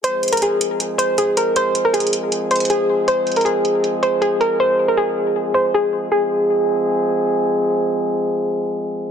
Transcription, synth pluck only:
\new Staff \with { instrumentName = "Synth pluck" } { \time 4/4 \key f \minor \tempo 4 = 158 c''8. bes'16 aes'4. c''8 aes'8 bes'8 | c''8. bes'16 aes'4. c''8 aes'4 | c''8. bes'16 aes'4. c''8 aes'8 bes'8 | c''8. bes'16 aes'4. c''8 aes'4 |
aes'2. r4 | r1 | }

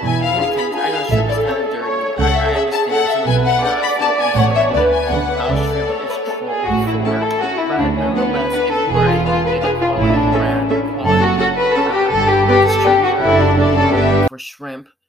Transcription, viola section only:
\new Staff \with { instrumentName = "Viola section" } { \time 3/4 \key a \major \tempo 4 = 165 << { e'4 gis'2 | a'2 cis''4 | a'4 gis'4 a'4 | b'4 d''2 |
cis''4 b'4 b'4 | a'2~ a'8 r8 | r4 a'4 a'4 | r4 b'4 b'4 |
r4 b'4 b'4 | r4 a'4 a'4 | \key d \major r4 a'4 a'4 | r4 b'4 b'4 |
a'4 a'4 b'4 | } \\ { r2. | r2. | r2. | r2. |
r2. | r2. | r4 cis'4 cis'4 | r4 d'4 d'4 |
r4 d'4 d'4 | r4 cis'4 cis'4 | r4 cis'4 cis'4 | r4 b4 b4 |
d'4 d'8 cis'8 b4 | } >> }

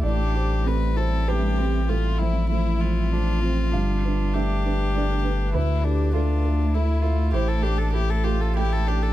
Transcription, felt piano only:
\new Staff \with { instrumentName = "Felt piano" } { \time 3/4 \key a \minor \tempo 4 = 98 << { d''4. c''8 b'4 | a'2 r4 | f''4 e''4 d''4 | b'4 a'2 |
c''2 g''4 | } \\ { a,8 <g' c''>8 <a c' g'>8 g'8 <a c' g'>8 <c' g'>8 | a,8 <f c''>8 <f a c''>8 <f c''>8 <a f' c''>8 <f' c''>8 | g,8 <d' b'>8 <a d' b'>8 <d' b'>8 <a d' b'>8 <d' b'>8 | d,8 <e' a'>8 <a e''>8 <a' e''>8 <a e' a'>8 <a' e''>8 |
a,8 <g' a'>8 <a g' a'>8 <g' a'>8 <a g' a'>8 <g' a'>8 | } >> }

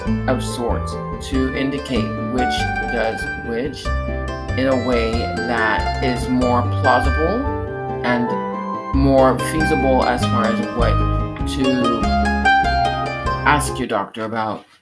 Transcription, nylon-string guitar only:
\new Staff \with { instrumentName = "Nylon-string guitar" } { \time 6/8 \key c \major \tempo 4. = 95 a8 <g' a' c''>8 <g' a' c''>8 e8 <g' a' c''>8 <g' a' c''>8 | d8 <d' fis' a'>8 <d' fis' a'>8 a8 <d' fis' a'>8 <d' fis' a'>8 | g8 <g' a' b'>8 <g' a' b'>8 d8 <g' a' b'>8 <g' a' b'>8 | c8 <c' e' g'>8 <c' e' g'>8 g8 <c' e' g'>8 <c' e' g'>8 |
f8 <c' f' a'>8 <c' f' a'>8 c8 <c' f' a'>8 <c' f' a'>8 | g8 <d' g' b'>8 <d' g' b'>8 d8 <d' g' b'>8 <d' g' b'>8 | c8 <e' g' c''>8 <e' g' c''>8 g8 <e' g' c''>8 <e' g' c''>8 | \key c \minor c8 <c' ees' g'>8 <c' ees' g'>8 g8 <c' ees' g'>8 <c' ees' g'>8 |
aes8 <ees' aes' c''>8 <ees' aes' c''>8 ees8 <ees' aes' c''>8 <ees' aes' c''>8 | des8 <des' f' aes'>8 <des' f' aes'>8 aes8 <des' f' aes'>8 <des' f' aes'>8 | c8 <c' f' aes'>8 <c' f' aes'>8 c8 <c' f' aes'>8 <c' f' aes'>8 | }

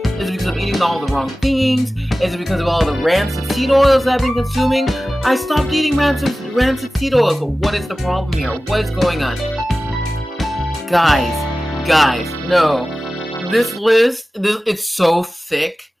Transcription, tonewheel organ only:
\new Staff \with { instrumentName = "Tonewheel organ" } { \time 4/4 \key d \mixolydian \tempo 4 = 87 <b cis' e' g'>8 <b cis' e' g'>4. r2 | <b d' f' a'>8 <b d' f' a'>4. r2 | <c' e' fis' a'>8 <c' e' fis' a'>4. r2 | <c' e' fis' a'>8 <c' e' fis' b'>4. <cis' e' g' b'>4. r8 |
<c' e' fis' a'>1 | }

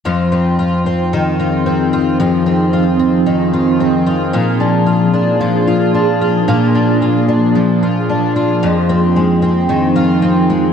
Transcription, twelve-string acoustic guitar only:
\new Staff \with { instrumentName = "Twelve-string acoustic guitar" } { \time 4/4 \key f \minor \tempo 4 = 112 <f, f'>8 c'8 f'8 c'8 ees8 f'8 c'8 f'8 | <f, f'>8 c'8 f'8 c'8 ees8 f'8 c'8 f'8 | <bes, f'>8 d'8 f'8 d'8 f8 f'8 d'8 f'8 | <bes, f'>8 d'8 f'8 d'8 f8 f'8 d'8 f'8 |
f,8 c'8 aes8 c'8 ees8 f'8 c'8 aes8 | }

